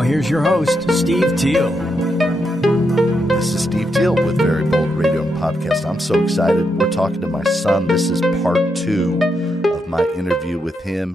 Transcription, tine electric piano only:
0.00 0.84 F3 medium
0.00 0.85 G#3 medium
0.00 0.86 C#4 medium
0.00 0.87 G#4 medium
0.86 1.95 F3 medium
0.86 1.96 A#3 medium
0.86 1.96 C#4 medium
0.91 1.97 A#4 medium
1.97 2.62 F3 medium
1.97 2.64 A#3 soft
1.97 2.64 C#4 soft
1.97 2.64 A#4 medium
2.61 3.91 C3 medium
2.61 3.92 F3 medium
2.61 3.93 G#3 medium
2.66 3.94 F4 medium
3.95 4.39 C3 soft
3.95 4.39 F3 soft
3.95 4.40 G#3 soft
3.95 4.40 F4 medium
4.37 6.10 D#3 medium
4.37 6.10 G3 medium
4.37 6.11 A#3 medium
4.42 6.12 G4 medium
6.12 7.85 F3 medium
6.12 7.86 G#3 medium
6.12 7.87 C#4 medium
6.17 7.87 G#4 medium
7.87 8.96 F3 medium
7.87 8.96 A#3 medium
7.87 8.97 C#4 medium
7.92 8.98 A#4 medium
8.97 9.64 F3 medium
8.97 9.64 A#3 soft
8.97 9.65 C#4 soft
8.97 9.65 A#4 medium

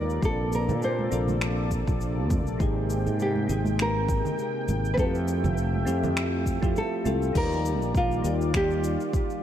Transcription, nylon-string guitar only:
0.00 0.21 A#4 medium
0.25 0.54 A4 medium
0.55 0.84 A#4 medium
0.84 2.27 C5 medium
3.22 3.76 G4 medium
3.82 4.89 A#4 loud
4.94 4.99 B4 medium
4.99 6.73 A4 medium
6.78 7.37 A4 loud
7.37 7.92 A#4 loud
7.97 8.57 F4 medium
8.57 9.42 G4 loud

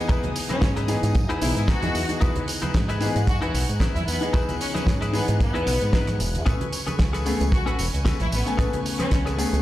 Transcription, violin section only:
0.50 0.64 C#4 loud
1.42 1.51 E4 medium
1.57 1.64 E4 medium
1.69 2.22 F#4 loud
3.28 3.37 F#4 medium
3.42 3.50 F#4 medium
3.95 4.05 E4 medium
4.07 4.24 B3 loud
4.60 4.70 C#4 medium
4.75 4.83 C#4 medium
5.13 5.30 B3 medium
5.40 6.15 B3 loud
7.53 7.62 F#4 medium
7.67 7.75 F#4 medium
8.20 8.30 E4 medium
8.32 8.48 B3 medium
9.00 9.14 C#4 loud

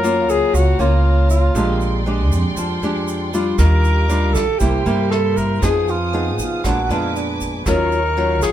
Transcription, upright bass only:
0.00 0.28 F#2 loud
0.28 0.40 C#2 medium
0.53 0.77 C#2 medium
0.79 1.52 C#2 medium
1.55 2.31 A#1 loud
2.31 2.43 F2 medium
2.56 2.81 F2 medium
2.82 3.55 F2 medium
3.59 4.36 D#2 loud
4.36 4.47 A#1 medium
4.61 4.85 C2 medium
4.86 5.59 G2 medium
5.62 6.39 F2 loud
6.39 6.51 B2 medium
6.64 6.88 A#1 medium
6.89 7.62 F2 medium
7.66 8.42 D#2 loud
8.42 8.53 A#1 medium

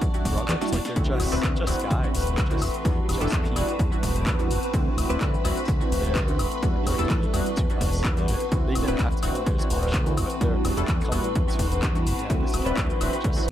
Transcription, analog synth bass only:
0.02 0.09 E2 medium
0.14 0.23 E1 soft
0.25 0.37 E1 medium
0.38 0.47 E2 soft
0.49 0.56 E2 medium
0.72 0.80 E1 loud
0.96 1.11 D2 loud
1.19 1.27 D1 medium
1.32 1.39 D1 medium
1.43 1.58 D2 medium
1.67 1.75 D1 medium
1.91 2.05 D2 medium
2.15 2.39 D1 loud
2.38 2.63 D2 loud
2.61 2.69 D1 medium
2.85 3.00 E2 loud
3.08 3.16 E1 medium
3.21 3.28 E1 medium
3.32 3.47 E2 medium
3.56 3.63 E1 medium
3.79 3.91 E2 medium
3.92 4.01 E1 soft
4.03 4.28 E1 loud
4.26 4.52 E2 loud
4.51 4.58 E1 medium
4.73 4.88 D2 loud
4.97 5.05 D1 medium
5.10 5.17 D1 medium
5.21 5.36 D2 medium
5.45 5.52 D1 medium
5.68 5.83 D2 medium
5.92 6.17 D1 loud
6.15 6.41 D2 loud
6.39 6.47 D1 medium
6.63 6.78 E2 loud
6.87 6.94 E1 medium
6.99 7.06 E1 medium
7.10 7.25 E2 medium
7.34 7.41 E1 medium
7.57 7.69 E2 medium
7.70 7.79 E1 soft
7.81 8.06 E1 loud
8.05 8.30 E2 loud
8.29 8.36 E1 medium
8.52 8.67 D2 loud
8.76 8.83 D1 medium
8.89 8.95 D1 medium
8.99 9.14 D2 medium
9.23 9.30 D1 medium
9.46 9.61 D2 medium
9.70 9.95 D1 loud
9.94 10.19 D2 loud
10.18 10.25 D1 medium
10.41 10.56 E2 loud
10.65 10.72 E1 medium
10.77 10.84 E1 medium
10.88 11.03 E2 medium
11.12 11.19 E1 medium
11.35 11.47 E2 medium
11.48 11.57 E1 soft
11.59 11.84 E1 loud
11.83 12.08 E2 loud
12.06 12.14 E1 medium
12.30 12.45 D2 loud
12.53 12.61 D1 medium
12.66 12.73 D1 medium
12.77 12.92 D2 medium
13.01 13.08 D1 medium
13.24 13.39 D2 medium

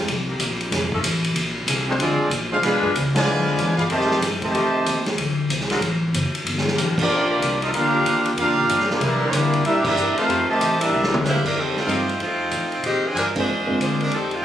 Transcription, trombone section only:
1.88 1.94 F3 medium
1.88 1.94 G#3 medium
1.88 1.93 C4 medium
1.98 2.28 F3 medium
1.98 2.29 G#3 medium
1.98 2.28 D4 medium
2.52 2.57 G#3 medium
2.52 2.57 D4 medium
2.52 2.57 F4 medium
2.63 2.93 G#3 medium
2.63 2.93 D4 medium
2.63 2.93 F4 medium
3.13 3.74 D3 loud
3.13 3.74 F3 loud
3.13 3.74 G#3 medium
3.76 3.83 F3 medium
3.76 3.82 G#3 medium
3.76 3.82 B3 medium
3.89 4.19 C3 loud
3.89 4.19 D#3 loud
3.89 4.19 A3 loud
4.42 5.02 C3 medium
4.42 5.02 D#3 medium
4.42 5.02 A3 medium
7.00 7.58 F3 medium
7.00 7.59 A#3 medium
7.00 7.58 D4 medium
7.62 7.67 D#4 medium
7.75 8.34 A#3 medium
7.75 8.33 D4 medium
7.75 8.34 F4 medium
8.37 8.85 A#3 medium
8.37 8.85 D4 loud
8.37 8.86 F4 loud
8.89 9.01 F3 medium
8.89 9.00 A#3 medium
8.89 9.01 D4 medium
9.02 9.28 E3 medium
9.02 9.27 G3 medium
9.02 9.28 A#3 medium
9.33 9.64 G3 medium
9.33 9.64 A#3 medium
9.33 9.65 D4 medium
9.65 9.83 G3 loud
9.65 9.83 A#3 loud
9.65 9.83 E4 loud
9.86 10.14 G3 medium
9.86 10.15 A#3 medium
9.86 10.15 E4 medium
10.18 10.47 A3 loud
10.18 10.46 C4 loud
10.18 10.47 F4 medium
10.48 10.78 C3 medium
10.48 10.78 D#3 medium
10.48 10.78 A3 medium
10.80 11.20 G3 medium
10.80 11.21 A#3 medium
10.80 11.21 E4 medium

